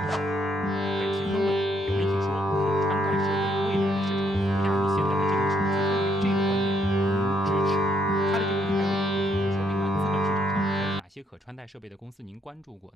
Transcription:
Already playing: G2 D3 G3
0.02 D3
0.63 G3
0.81 G4
1.25 G3
1.87 G2
2.51 D3
3.12 G3
3.74 G3
4.34 G2
4.96 D3
5.60 G3
6.22 G3
6.83 G2
7.46 D3
8.08 G3
8.69 G3
9.33 G2
9.94 D3
10.56 G3

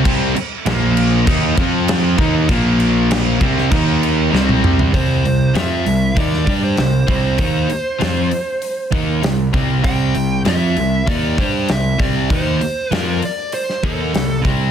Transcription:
0.05 C2 C3 G3 C4, kick, crash
0.36 muted overdriven electric guitar stroke, muted picked electric bass stroke, muted distorted electric guitar stroke, crash
0.66 A#1 A#2 F3 A#3, snare, crash
0.97 crash
1.27 D#2 D#3 A#3 D#4, kick, crash
1.57 F2 F3 C4 F4, kick, crash
1.88 snare, crash
2.18 D#2 D#3 A#3 D#4, kick, crash
2.49 A#1 A#2 F3 A#3, kick, crash
2.80 crash
3.11 snare, crash
3.41 C2 C3 G3 C4, kick, crash
3.58 snare
3.72 D#2 D#3 A#3 D#4, kick, crash
4.03 crash
4.33 C2 C3 G3 C4, snare
4.49 high tom
4.64 mid tom
4.79 floor tom
4.94 C2 C3 G3 C4 C5, kick, open hi-hat
5.24 C2 C3 G3, open hi-hat
5.55 F2 F3 C4 F4 E5, snare, open hi-hat
5.86 C2 C3 G3, open hi-hat
6.17 D#2 D#3 A#3 D#4 D5, kick, open hi-hat
6.33 snare
6.47 G2 G3 D4 G4, kick, open hi-hat
6.64 C5
6.77 C2 C3 G3, snare, open hi-hat
7.07 C2 C3 G3 C4 C5, kick, open hi-hat
7.38 D#2 D#3 A#3 D#4, kick, open hi-hat
7.69 muted distorted electric guitar stroke, muted overdriven electric guitar stroke, muted picked electric bass stroke, open hi-hat
7.99 F2 F3 C4 F4, snare, open hi-hat
8.31 open hi-hat
8.62 open hi-hat
8.92 D#2 D#3 A#3 D#4, kick, open hi-hat
9.23 C2 C3 G3, snare, open hi-hat
9.53 C2 C3 G3 C4, kick, open hi-hat
9.83 C2 C3 G3 C4 G5, kick, open hi-hat
10.15 C2 C3 G3, open hi-hat
10.45 F2 F3 C4 F4 E5, snare, open hi-hat
10.76 C2 C3 G3, open hi-hat
11.07 D#2 D#3 A#3 D#4 D5, kick, open hi-hat
11.37 G2 G3 D4 G4 C5, kick, open hi-hat
11.69 C2 C3 G3 E5, snare, open hi-hat
11.99 C2 C3 G3 C4 D5, kick, open hi-hat
12.30 D#2 D#3 A#3 D#4 C5, kick, open hi-hat
12.61 muted overdriven electric guitar stroke, muted distorted electric guitar stroke, muted picked electric bass stroke, open hi-hat
12.91 F2 F3 C4 F4 A#4, snare, open hi-hat
13.22 D5, open hi-hat
13.52 C5, open hi-hat
13.69 snare
13.83 D#2 D#3 A#3 D#4 A4, kick, open hi-hat
14.15 C2 C3 G3, snare, open hi-hat
14.45 C2 C3 G3 C4, kick, open hi-hat

